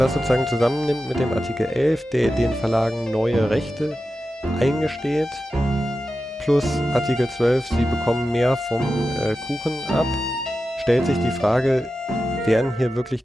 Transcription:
<<
  \new Staff \with { instrumentName = "Violin" } { \time 4/4 \key f \major \tempo 4 = 110 f''4 g''4 f''4 c''4 | e''8 d''4 c''8 d''4 e''4 | f''4 g''4 f''4 ees''4 | f''4 g''4 f''4 f''4 |
g''4 g''4 bes''4 e''4 | f''8. d''16 e''8 f''2 r8 | }
  \new Staff \with { instrumentName = "Clarinet" } { \time 4/4 \key f \major r1 | r1 | r1 | r1 |
r1 | r2 r8 bes'16 c''16 a'4 | }
  \new Staff \with { instrumentName = "String section" } { \time 4/4 \key f \major <c' ees' g'>8 r4. <a c' f'>8 r4. | <c' d' e'>8 r4. <c' d' e'>8 r4. | <a c' f'>8 r4. <aes des' f'>8 r4. | <bes d' f'>8 r4. <g ees' f'>8 r4. |
<g b f'>8 r4. <bes c' e'>8 r4. | <a c' f'>8 r4. <a c' f'>8 r4. | }
  \new Staff \with { instrumentName = "Grand piano" } { \clef bass \time 4/4 \key f \major <g,, g, ees g c' g'>8 r4. <f, c f a f'>8 r4. | <c, c e g d'>8 r4. <g,, g, c e g d'>8 r4. | <f, c f a f'>8 r4. <des, des f aes f'>8 r4. | <d, d f bes f'>8 r4. <ees, ees g bes f'>8 r4. |
<d, d g b f'>8 r4. <c, c g bes e'>8 r4. | <f, c f a f'>8 r4. <c, c f a f'>8 r4. | }
  \new Staff \with { instrumentName = "Upright bass" } { \clef bass \time 4/4 \key f \major g,,8 r4. f,8 r4. | c,8 r4. g,,8 r4. | f,8 r4. des,8 r4. | d,8 r4. ees,8 r4. |
d,8 r4. c,8 r4. | f,8 r4. c,8 r4. | }
>>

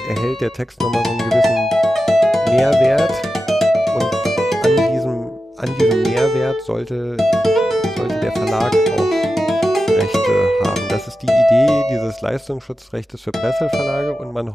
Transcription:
\new Staff \with { instrumentName = "Steel-string acoustic guitar" } { \time 4/4 \key cis \phrygian \tempo 4 = 235 c''8 cis''4. r4 b''8 gis''8 | a''8 cis''8 e''8 a''8 gis''8 e''8 cis''8 d''8 | e''8 gis'8 b'8 e''8 fis''8 e''8 d''8 cis''8 | b'8 d''8 fis''8 dis''8 e''8 d''8 cis''8 c''8 |
cis''8 d''8 b'8 gis'8 a'8 e'8 r4 | \key a \mixolydian r2 b'8 a'8 fis'8 g'8 | a'4. r2 r8 | e''8 cis''8 a'8 b'8 a'8 g'8 fis'8 dis'8 |
e'8 fis'8 g'8 gis'8 a'8 g'8 fis'8 e'8 | d'8 dis'8 e'8 fis'8 g'8 a'8 b'8 cis''8 | b'4. cis''8 d''8 g'8 r4 | e''4. cis''4. r4 |
r1 | e''4. d''4. r4 | }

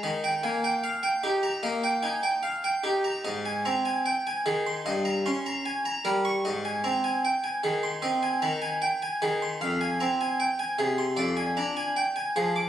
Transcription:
<<
  \new Staff \with { instrumentName = "Harpsichord" } { \time 4/4 \key aes \lydian \tempo 4 = 76 ees''16 g''16 aes''16 g''16 f''16 g''16 g'16 bes''16 ees''16 g''16 aes''16 g''16 f''16 g''16 g'16 bes''16 | ees''16 aes''16 bes''16 aes''16 g''16 aes''16 aes'16 c'''16 ees''16 bes''16 c'''16 bes''16 aes''16 bes''16 bes'16 des'''16 | ees''16 aes''16 bes''16 aes''16 g''16 aes''16 aes'16 c'''16 ees''16 aes''16 bes''16 aes''16 g''16 aes''16 aes'16 c'''16 | \key f \dorian f''16 aes''16 bes''16 aes''16 g''16 aes''16 aes'16 c'''16 d''16 aes''16 bes''16 aes''16 g''16 aes''16 aes'16 d'''16 | }
  \new Staff \with { instrumentName = "Harpsichord" } { \clef bass \time 4/4 \key aes \lydian ees8 bes8 r8 ees'8 bes8 ees'8 r8 ees'8 | aes,8 c'8 r8 ees8 g,8 des'8 r8 g8 | aes,8 c'8 r8 ees8 c'8 ees8 r8 ees8 | \key f \dorian f,8 c'8 r8 c8 f,8 d'8 r8 f8 | }
>>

